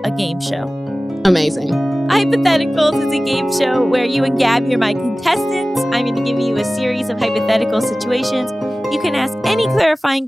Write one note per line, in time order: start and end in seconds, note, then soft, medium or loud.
0.04 0.88 C#3 medium
0.46 1.28 C#4 medium
0.46 0.67 G#4 soft
0.67 1.51 G#4 soft
0.86 1.71 G#2 soft
1.10 1.90 E4 soft
1.28 2.11 C#4 soft
1.51 2.33 G#4 soft
1.70 2.53 C#3 soft
1.70 2.12 D#5 medium
1.92 2.73 E4 soft
2.12 2.93 C#4 medium
2.12 2.51 C#5 medium
2.33 2.92 G#4 soft
2.52 3.33 G#2 medium
2.52 2.92 C#5 medium
2.74 3.13 E4 soft
2.92 3.29 C#4 medium
2.92 5.35 G#4 medium
3.14 3.29 E4 soft
3.33 4.94 F#3 medium
3.55 3.74 F#4 soft
3.74 4.53 C#4 medium
3.74 3.94 F#4 soft
3.95 4.35 F#4 soft
4.15 4.95 C#3 medium
4.36 4.74 F#4 soft
4.55 5.34 C#4 medium
4.76 5.16 F#4 soft
4.95 6.57 F#3 medium
5.17 5.55 F#4 soft
5.35 6.14 C#4 medium
5.35 5.76 G#4 medium
5.56 5.94 F#4 soft
5.75 6.57 C#3 medium
5.75 6.16 C5 medium
5.96 6.35 F#4 soft
6.15 6.51 C#4 medium
6.15 6.57 C#5 medium
6.36 6.52 F#4 soft
6.56 7.37 G#2 medium
6.56 7.19 D#5 medium
6.78 7.58 D#4 soft
6.98 8.00 G#4 soft
7.21 7.82 C#5 medium
7.38 8.20 G#2 medium
7.59 8.41 D#4 soft
7.79 8.60 C4 medium
7.79 8.22 C5 medium
8.01 8.61 G#4 soft
8.21 9.01 G#2 medium
8.21 8.84 D#5 medium
8.42 9.23 D#4 soft
8.61 9.80 C4 medium
8.61 9.80 G#4 soft
8.84 9.43 C5 medium
9.03 9.43 G#2 medium
9.24 9.80 D#4 soft
9.44 9.64 A2 medium
9.44 9.80 C5 medium
9.64 9.80 C3 medium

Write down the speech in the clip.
a game show. amazing Hypotheticals is a game show where you and Gaby are my contestants. I'm going to give you a series of hypothetical situations. You can ask any clarifying